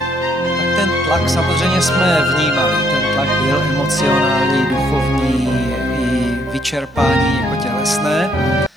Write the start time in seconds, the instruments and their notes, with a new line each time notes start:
Already playing: double bass section F1, cello section F2, bassoon F3, french horn section C4 F4, violin section F4 C5 A5, trumpet C5, oboe C5, viola section C5, flute A5
0.21 flute A#5, violin section A#5
0.45 french horn section C4 F4, trumpet C5, flute C6, violin section C6
0.92 flute C#6, violin section C#6
1.15 timpani F2, bassoon G#3, french horn section G#3 F4, viola section G#4, violin section G#4 C6, oboe C5, trumpet C5, flute C6
1.39 bassoon G#3, oboe C5, violin section C#6, flute C#6
1.62 bassoon G#3, oboe C5, violin section D#6, flute D#6
1.85 bassoon G#3, viola section A#4, oboe C5, violin section F6, flute F6
2.09 bassoon G#3, viola section G#4, oboe C5
2.32 bassoon G#3, viola section A#4, oboe C5
2.55 double bass section G#1, cello section G#2, bassoon F3, violin section F4 C5 D#6, viola section C5, oboe C5, flute D#6
2.79 bassoon F3, oboe C5, violin section C6, flute C6
3.02 bassoon F3, oboe C5, violin section C#6, flute C#6
3.25 bassoon F3, oboe C5, viola section D#5, violin section C6, flute C6
3.50 bassoon F3, oboe C5, viola section C#5
3.74 bassoon F3, viola section C5, oboe C5
3.98 bassoon F#3, french horn section G#3 F#4, violin section F#4 A#5, oboe C5, trumpet C5, viola section D#5, flute A#5
4.22 bassoon F#3, viola section C5, oboe C5
4.47 bassoon F#3, viola section G#4, oboe C5
4.70 double bass section C#2, cello section C#3, bassoon F3, french horn section F4, violin section F4 C#5 G#5, viola section G#4, trumpet C#5, oboe C#5, flute G#5
4.96 bassoon F3, oboe C#5
5.20 bassoon F3, oboe C#5, flute F5, violin section F5
5.45 double bass section C2, cello section C3, timpani C3, bassoon G3, french horn section G3 G4, violin section G4 C5 E5, trumpet C5, viola section C5, oboe C5, flute E5
5.71 bassoon G3, oboe C5
5.97 bassoon G3, oboe C5
6.22 bassoon G3, oboe C5
6.47 bassoon G3, oboe C5
6.73 bassoon G3, oboe C5
6.96 double bass section A#1, timpani F2, viola section A#3, french horn section A#3, cello section A#3, bassoon A#3, violin section A#4 A#5, trumpet A#4, flute G5, oboe A#5
7.42 double bass section G#1, cello section G#3, viola section G#3, french horn section G#3, bassoon G#3, trumpet G#4, violin section G#4 G#5, flute F5, oboe G#5
8.32 double bass section G1, timpani F2, cello section G3, viola section G3, bassoon G3, french horn section G3, trumpet G4, violin section G4 G5, flute C#5, oboe G5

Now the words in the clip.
Tak ten tlak samozřejmě jsme vnímali. Ten tlak byl emocionální, duchovní i vyčerpání jako tělesné,